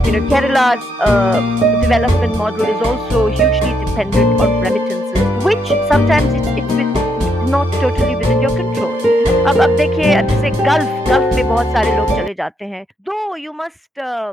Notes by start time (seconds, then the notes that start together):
Already playing: D5 D6
0.03 D#2 D#3 A#3 D4 G4 A#4 G5 D#6, kick, cross-stick, closed hi-hat
0.28 D#2 C5, closed hi-hat
0.55 closed hi-hat
0.81 closed hi-hat
1.06 A#1 A#2 A#3 G4, kick, cross-stick, closed hi-hat
1.32 F5, closed hi-hat
1.57 closed hi-hat
1.61 D#5
1.82 D#2, closed hi-hat
2.07 F2 F3 D#4 A4 D5 G5, kick, cross-stick, closed hi-hat
2.13 D5
2.33 F2, closed hi-hat
2.59 D#4 A4 D5, closed hi-hat
2.63 F5
2.84 D#4 A4 D5, kick, cross-stick, closed hi-hat
3.10 C2 C3, kick, closed hi-hat
3.36 D#5, closed hi-hat
3.61 D#4 A4 D5, cross-stick, closed hi-hat
3.87 F2, kick, closed hi-hat
4.12 A#1 A#3 D4 A4 C5 D5 A5 C6, kick, cross-stick, closed hi-hat
4.38 A#1 D5, closed hi-hat
4.65 C5, closed hi-hat
4.90 closed hi-hat
5.15 G1 G3 D4 F4 B4 F5 G5 D6, kick, cross-stick, closed hi-hat
5.19 B4
5.40 closed hi-hat
5.66 closed hi-hat
5.70 D5
5.92 G1 A#3 D#4 G4, closed hi-hat
6.17 C2 C3 A#4 C6, kick, cross-stick, closed hi-hat
6.43 C2 F5, closed hi-hat
6.69 A#3 D#4 G4, closed hi-hat
6.95 D#4 A4 D5, kick, cross-stick, closed hi-hat
7.20 F2 F3 A4 D6, kick, closed hi-hat
7.47 closed hi-hat
7.72 D#4 A4 D5, cross-stick, closed hi-hat
7.97 F2 D5, kick, closed hi-hat
8.22 A#1 A#3 D4 A4 C5 D5 A5 C6, kick, cross-stick, closed hi-hat
8.48 A#1, closed hi-hat
8.74 C5, closed hi-hat
8.99 closed hi-hat
9.04 A#4
9.25 F2 F3 D4 C5, kick, cross-stick, closed hi-hat
9.51 closed hi-hat
9.55 A#4
9.77 closed hi-hat
10.02 A#1 G3 C4 D#4, closed hi-hat
10.08 G4
10.26 A1 A2 D#5 G5 A5 C6, kick, cross-stick, closed hi-hat
10.52 A1, closed hi-hat
10.59 G4
10.80 closed hi-hat
11.06 C4 F#4 A4, kick, cross-stick, closed hi-hat
11.10 F#4
11.31 D2 D3 D5 F#5 C6, kick, closed hi-hat
11.57 closed hi-hat
11.83 C4 F#4 A4, cross-stick, closed hi-hat
12.08 D2 D5, kick, closed hi-hat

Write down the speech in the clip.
You know kerala's uh, development model is also hugely dependent on remittances which sometimes it's it's with not totally within your control you know अब अब देखिए, अब जैसे gulf gulf में बहुत सारे लोग चले जाते हैं। Though you must